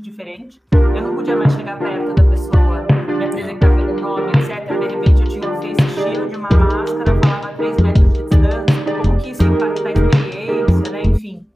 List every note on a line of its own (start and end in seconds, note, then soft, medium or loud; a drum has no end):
0.72 1.23 D4 medium
0.72 1.23 F4 medium
0.72 1.24 G4 medium
0.72 1.24 A#4 medium
0.72 kick loud
0.72 closed hi-hat medium
0.92 closed hi-hat soft
1.09 closed hi-hat medium
1.27 1.45 D4 medium
1.27 1.45 F4 medium
1.27 1.45 G4 medium
1.27 1.45 A#4 medium
1.27 closed hi-hat soft
1.45 snare loud
1.45 closed hi-hat medium
1.64 closed hi-hat soft
1.80 2.49 D4 medium
1.80 2.49 F4 medium
1.80 2.49 G4 medium
1.80 2.50 A#4 medium
2.00 closed hi-hat soft
2.17 kick loud
2.17 closed hi-hat medium
2.36 closed hi-hat soft
2.52 3.04 D4 medium
2.52 3.04 F4 medium
2.52 3.04 G4 medium
2.52 3.05 D5 medium
2.52 kick medium
2.52 closed hi-hat medium
2.73 closed hi-hat soft
2.89 snare loud
2.89 closed hi-hat medium
3.08 3.37 D4 medium
3.08 3.37 F4 medium
3.08 3.37 G4 medium
3.08 3.37 D5 medium
3.08 closed hi-hat soft
3.26 closed hi-hat medium
3.45 closed hi-hat soft
3.61 4.12 D4 medium
3.61 4.12 F4 medium
3.61 4.13 G4 medium
3.61 4.13 A#4 medium
3.61 kick loud
3.61 closed hi-hat medium
3.81 closed hi-hat soft
3.98 closed hi-hat medium
4.16 4.34 D4 medium
4.16 4.34 F4 medium
4.16 4.34 G4 medium
4.16 4.34 A#4 medium
4.16 closed hi-hat soft
4.34 snare loud
4.34 closed hi-hat medium
4.53 closed hi-hat soft
4.70 5.38 D4 medium
4.70 5.38 F4 medium
4.70 5.39 G4 medium
4.70 5.39 A#4 medium
4.89 closed hi-hat soft
5.06 kick loud
5.06 closed hi-hat medium
5.26 closed hi-hat soft
5.41 5.93 D4 medium
5.41 5.93 F4 medium
5.41 5.93 G4 medium
5.41 5.94 D5 medium
5.41 closed hi-hat medium
5.62 closed hi-hat soft
5.79 snare loud
5.79 closed hi-hat medium
5.97 6.26 D#4 medium
5.97 6.26 G4 medium
5.97 6.26 G#4 medium
5.97 6.27 D5 medium
5.97 closed hi-hat soft
6.15 closed hi-hat medium
6.34 closed hi-hat soft
6.50 6.63 F2 loud
6.50 7.01 D#4 medium
6.50 7.02 G4 medium
6.50 7.02 G#4 medium
6.50 7.02 A#4 loud
6.50 kick loud
6.50 closed hi-hat medium
6.70 closed hi-hat soft
6.87 closed hi-hat medium
7.06 7.17 F1 medium
7.06 7.23 D#4 medium
7.06 7.23 G4 medium
7.06 7.23 G#4 medium
7.06 7.24 A#4 medium
7.06 closed hi-hat soft
7.23 snare loud
7.23 closed hi-hat medium
7.43 closed hi-hat soft
7.59 8.28 D#4 medium
7.59 8.28 G4 medium
7.59 8.28 G#4 medium
7.59 8.28 A#4 medium
7.78 7.89 F2 loud
7.78 closed hi-hat soft
7.95 8.08 F1 loud
7.95 kick loud
7.95 closed hi-hat medium
8.15 closed hi-hat soft
8.31 8.44 D#2 medium
8.31 8.82 D#4 medium
8.31 8.82 G4 medium
8.31 8.83 G#4 medium
8.31 8.83 D5 medium
8.31 kick loud
8.31 closed hi-hat medium
8.51 closed hi-hat soft
8.68 snare loud
8.68 closed hi-hat medium
8.86 9.15 D#4 medium
8.86 9.15 G4 medium
8.86 9.16 G#4 medium
8.86 9.16 D5 medium
8.86 closed hi-hat soft
9.04 9.16 F1 medium
9.04 closed hi-hat medium
9.24 closed hi-hat soft
9.39 9.52 F2 medium
9.39 9.91 D#4 medium
9.39 9.91 G4 medium
9.39 9.91 G#4 medium
9.39 9.91 A#4 loud
9.39 closed hi-hat medium
9.60 closed hi-hat soft
9.76 closed hi-hat medium
9.95 10.06 F1 medium
9.95 10.12 D#4 medium
9.95 10.12 G4 medium
9.95 10.12 G#4 medium
9.95 10.13 A#4 medium
9.95 closed hi-hat soft
10.12 snare loud
10.12 closed hi-hat medium
10.32 closed hi-hat soft
10.48 11.16 D#4 medium
10.48 11.17 G4 medium
10.48 11.17 G#4 medium
10.48 11.17 A#4 medium
10.68 10.79 F2 loud
10.68 closed hi-hat soft
10.85 closed hi-hat medium
11.04 11.15 F1 medium
11.04 closed hi-hat soft